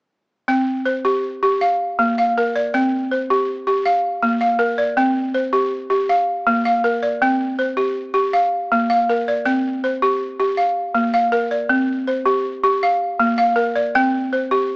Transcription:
0.48 0.85 C4 medium
0.48 1.04 G5 medium
0.85 1.41 C5 medium
1.05 1.41 G4 medium
1.43 1.61 G4 medium
1.61 2.17 F5 medium
1.99 2.36 A#3 medium
2.18 2.73 F5 medium
2.38 2.74 A#4 medium
2.56 2.92 D5 medium
2.74 3.11 C4 medium
2.74 3.29 G5 medium
3.11 3.67 C5 medium
3.30 3.66 G4 medium
3.67 3.85 G4 medium
3.86 4.40 F5 medium
4.23 4.60 A#3 medium
4.41 4.97 F5 medium
4.59 4.97 A#4 medium
4.78 5.16 D5 medium
4.97 5.34 C4 medium
4.97 5.53 G5 medium
5.34 5.91 C5 medium
5.53 5.89 G4 medium
5.90 6.09 G4 medium
6.09 6.64 F5 medium
6.47 6.84 A#3 medium
6.65 7.21 F5 medium
6.84 7.21 A#4 medium
7.03 7.40 D5 medium
7.22 7.59 C4 medium
7.22 7.78 G5 medium
7.59 8.15 C5 medium
7.77 8.13 G4 medium
8.14 8.33 G4 medium
8.33 8.89 F5 medium
8.72 9.09 A#3 medium
8.90 9.46 F5 medium
9.09 9.46 A#4 medium
9.28 9.65 D5 medium
9.45 9.83 C4 medium
9.45 10.02 G5 medium
9.84 10.39 C5 medium
10.02 10.38 G4 medium
10.40 10.58 G4 medium
10.57 11.12 F5 medium
10.95 11.32 A#3 medium
11.14 11.70 F5 medium
11.32 11.70 A#4 medium
11.51 11.88 D5 medium
11.69 12.07 C4 medium
12.07 12.63 C5 medium
12.26 12.62 G4 medium
12.64 12.82 G4 medium
12.83 13.37 F5 medium
13.20 13.57 A#3 medium
13.38 13.94 F5 medium
13.56 13.94 A#4 medium
13.76 14.13 D5 medium
13.95 14.32 C4 medium
13.95 14.51 G5 medium
14.33 14.76 C5 medium
14.51 14.76 G4 medium

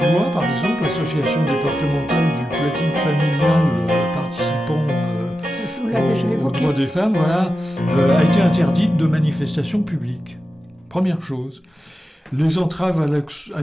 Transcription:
0.00 0.43 F3 medium
0.00 0.40 C5 medium
0.00 0.42 G#5 loud
0.40 0.81 A#3 medium
0.40 0.61 A#4 medium
0.40 0.62 F#5 loud
0.63 0.82 F#4 medium
0.63 0.83 D#5 loud
0.82 1.22 D#2 medium
0.82 1.22 F#4 medium
0.82 1.18 C#5 loud
1.23 1.53 A#3 medium
1.23 1.44 D#4 medium
1.23 1.45 C5 medium
1.47 1.66 C4 medium
1.47 1.66 G#4 medium
1.65 2.06 C#2 medium
1.65 2.06 C#4 medium
1.65 2.02 A#4 medium
2.09 2.39 A#3 medium
2.09 2.39 C#4 medium
2.09 2.49 F#4 medium
2.09 2.52 D#5 medium
2.51 2.93 D#2 medium
2.51 2.73 F4 medium
2.51 2.73 C#5 medium
2.74 2.95 C#4 medium
2.74 2.96 A#4 medium
2.94 3.27 F#3 soft
2.94 3.28 C4 medium
2.94 3.17 D#4 medium
2.94 3.18 C5 medium
3.19 3.33 C#4 medium
3.19 3.31 A#4 medium
3.33 3.40 A#4 medium
3.40 3.86 F2 medium
3.40 3.86 C4 medium
3.40 3.82 A4 medium
3.88 4.24 F3 soft
3.88 4.24 C4 soft
3.88 4.36 D#4 soft
3.88 4.38 C5 medium
4.38 4.88 A#2 soft
4.38 5.40 F4 medium
4.38 5.27 C5 medium
4.89 5.45 F3 soft
5.43 6.53 C#4 soft
5.43 7.16 A#4 soft
5.96 6.57 F3 soft
6.54 7.18 C#4 soft
7.14 7.77 F3 soft
7.77 11.30 A#1 soft
7.88 11.41 F2 soft
7.98 11.51 F3 soft
8.08 11.61 A#3 soft
8.19 11.72 C#4 soft
8.29 11.82 F4 soft

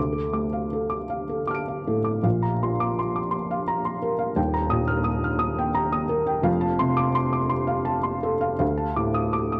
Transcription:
0.00 2.20 D2 medium
0.00 0.27 D6 medium
0.13 0.45 A4 soft
0.33 0.96 A3 soft
0.33 0.65 D6 medium
0.53 0.85 F5 soft
0.73 1.04 A4 soft
0.90 1.21 D6 soft
1.10 1.41 F5 medium
1.29 1.60 A4 soft
1.47 2.19 A5 soft
1.47 1.78 D6 medium
1.47 2.21 F6 soft
1.55 2.23 D7 soft
1.68 1.98 F5 soft
1.87 2.25 A2 soft
1.87 2.17 A4 soft
2.04 2.24 D6 soft
2.23 4.33 A#1 medium
2.23 4.33 A#2 medium
2.23 2.53 F5 medium
2.42 2.72 A#5 medium
2.63 3.20 F3 medium
2.63 2.91 C6 medium
2.80 2.98 D6 medium
2.99 3.27 C6 medium
3.16 3.33 D6 soft
3.31 3.60 C6 medium
3.51 3.79 F5 medium
3.68 3.96 A#5 medium
3.85 4.13 C6 medium
4.02 4.30 A#4 medium
4.19 4.37 F5 medium
4.35 6.42 D#1 medium
4.35 6.43 D#2 medium
4.35 4.64 G5 medium
4.54 4.82 A#5 medium
4.70 5.27 A#2 medium
4.70 4.99 D#6 medium
4.88 5.06 F6 medium
5.04 5.34 D#6 medium
5.24 5.42 F6 medium
5.39 5.69 D#6 medium
5.58 5.87 G5 medium
5.75 6.04 A#5 medium
5.92 6.22 D#6 medium
6.09 6.39 A#4 medium
6.27 6.46 G5 medium
6.42 8.55 F1 medium
6.42 8.55 F2 medium
6.42 6.73 F5 medium
6.61 6.91 A5 medium
6.79 7.37 C3 medium
6.79 7.09 C6 medium
6.97 7.16 D6 medium
7.15 7.45 C6 medium
7.33 7.52 D6 medium
7.49 7.80 C6 medium
7.67 7.98 F5 medium
7.85 8.16 A5 medium
8.03 8.34 C6 medium
8.23 8.53 A4 medium
8.41 8.57 F5 medium
8.59 9.59 D2 medium
8.59 8.90 F5 medium
8.78 9.08 A5 medium
8.96 9.56 A2 medium
8.96 9.27 D6 medium
9.14 9.34 D#6 medium
9.33 9.59 D6 medium
9.52 9.59 D#6 medium

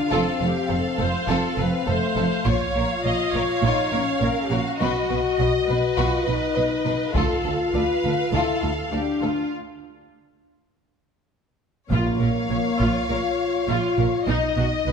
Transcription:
0.00 0.12 D4 medium
0.00 0.11 F4 soft
0.00 2.42 F5 soft
0.11 0.20 F1 medium
0.11 0.20 F2 soft
0.11 1.12 C4 medium
0.11 0.38 F4 soft
0.11 0.38 A4 medium
0.11 0.40 A4 soft
0.41 0.49 F1 soft
0.41 0.50 F2 soft
0.41 0.70 G4 soft
0.41 0.49 A4 soft
0.69 0.78 F1 soft
0.69 0.78 F2 soft
0.69 0.77 A4 soft
0.69 1.00 A4 soft
0.69 0.77 C5 soft
0.98 1.07 F1 soft
0.98 1.08 F2 soft
0.98 1.06 A4 soft
0.98 1.29 C5 medium
1.27 1.36 F1 medium
1.27 1.37 F2 medium
1.27 1.86 C4 medium
1.27 1.55 F4 soft
1.27 1.55 A4 medium
1.27 1.57 A4 medium
1.57 1.66 F1 soft
1.57 1.66 F2 soft
1.57 1.65 A4 soft
1.57 1.87 B4 soft
1.86 1.95 F1 soft
1.86 1.95 F2 soft
1.86 2.46 A3 medium
1.86 1.95 A4 soft
1.86 1.94 C5 soft
1.86 2.45 C5 medium
2.16 2.25 F1 soft
2.16 2.24 F2 soft
2.16 2.25 A4 soft
2.46 2.54 A#1 medium
2.46 2.54 A#2 medium
2.46 2.73 F4 medium
2.46 3.61 F4 medium
2.46 2.73 C#5 medium
2.46 3.05 C#5 medium
2.46 4.77 F5 soft
2.46 taiko soft
2.75 2.83 A#1 soft
2.75 2.83 A#2 soft
2.75 2.85 A#4 soft
2.75 2.85 C#5 soft
3.04 3.12 A#1 soft
3.04 3.12 A#2 soft
3.04 3.13 C#5 soft
3.04 3.33 D#5 medium
3.34 3.42 A#1 soft
3.34 3.42 A#2 soft
3.34 3.43 A#4 soft
3.34 4.21 C#5 medium
3.34 3.43 C#5 soft
3.34 taiko soft
3.62 3.71 A#1 medium
3.62 3.70 A#2 medium
3.62 3.92 D#4 medium
3.62 3.90 F4 medium
3.62 3.90 C#5 medium
3.91 4.00 A#1 soft
3.91 3.99 A#2 soft
3.91 4.80 C#4 medium
3.91 4.00 A#4 soft
3.91 4.00 C#5 soft
4.21 4.29 A#1 soft
4.21 4.29 A#2 soft
4.21 4.50 A#4 medium
4.21 4.30 C#5 soft
4.50 4.58 A#1 soft
4.50 4.58 A#2 soft
4.50 5.39 F#4 soft
4.50 4.59 A#4 soft
4.50 4.60 C#5 soft
4.80 4.88 B1 medium
4.80 4.88 B2 medium
4.80 5.08 F#4 medium
4.80 5.96 F#4 medium
4.80 5.08 B4 medium
4.80 7.11 D#5 soft
5.10 5.18 B1 soft
5.10 5.18 B2 soft
5.10 5.18 B4 soft
5.39 5.47 B1 soft
5.39 5.47 B2 soft
5.39 5.48 B4 soft
5.39 5.68 D#5 medium
5.39 5.48 D#5 soft
5.68 5.76 B1 soft
5.68 5.77 B2 soft
5.68 7.12 B4 medium
5.68 5.77 B4 soft
5.96 6.05 B1 medium
5.96 6.06 B2 medium
5.96 6.27 F4 medium
5.96 6.24 F#4 medium
5.96 6.24 B4 medium
6.26 6.35 B1 soft
6.26 6.35 B2 soft
6.26 7.15 D#4 medium
6.26 6.34 B4 soft
6.55 6.64 B1 soft
6.55 6.65 B2 soft
6.55 6.63 B4 soft
6.55 6.63 D#5 soft
6.85 6.94 B1 soft
6.85 6.94 B2 soft
6.85 6.93 B4 soft
7.14 7.23 D2 medium
7.14 7.24 D2 soft
7.14 8.30 F4 medium
7.14 7.42 F4 soft
7.14 7.74 A4 medium
7.14 7.42 A4 soft
7.14 9.52 F5 soft
7.14 taiko soft
7.44 7.52 D2 soft
7.44 7.53 D2 soft
7.44 7.53 A4 soft
7.73 7.82 D2 soft
7.73 7.82 A4 soft
7.73 8.31 B4 soft
7.73 7.82 D5 soft
8.03 8.11 D2 soft
8.03 8.12 A4 soft
8.32 8.40 D2 soft
8.32 8.41 D2 soft
8.32 8.73 E4 medium
8.32 8.61 F4 soft
8.32 8.91 A4 soft
8.32 8.61 A4 soft
8.62 8.70 D2 soft
8.62 8.71 A4 soft
8.90 9.00 D2 soft
8.90 9.01 D2 soft
8.90 9.49 D4 soft
8.90 9.21 G4 soft
8.90 9.00 A4 soft
8.90 9.00 D5 soft
9.21 9.29 D2 soft
9.21 9.30 D2 soft
9.21 9.52 F4 soft
9.21 9.31 A4 soft
11.90 11.98 A#1 medium
11.90 12.75 A#2 medium
11.90 11.99 A#2 soft
11.90 13.05 A#3 medium
11.90 12.18 F4 medium
11.90 14.23 C#5 soft
11.90 14.24 F5 soft
11.90 taiko medium
12.19 12.27 A#1 soft
12.19 12.28 A#2 soft
12.19 12.28 A#4 soft
12.49 12.57 A#1 soft
12.49 12.58 A#2 soft
12.49 12.58 C#5 soft
12.80 12.88 A#1 soft
12.80 12.88 A#2 soft
12.80 13.08 F4 soft
12.80 taiko soft
13.09 13.17 A#1 soft
13.09 13.18 A#2 soft
13.09 14.25 F4 medium
13.09 13.18 A#4 soft
13.68 13.76 A#1 soft
13.68 13.76 A#2 soft
13.68 13.96 F4 medium
13.97 14.05 A#1 soft
13.97 14.05 A#2 soft
13.97 14.06 A#4 soft
14.26 14.35 B1 medium
14.26 14.34 B2 medium
14.26 14.92 D#4 medium
14.26 14.55 D#4 medium
14.26 14.92 D#5 soft
14.56 14.64 B1 soft
14.56 14.64 B2 soft
14.56 14.65 F#4 soft
14.86 14.92 B1 soft
14.86 14.92 B2 soft
14.86 14.92 B4 soft

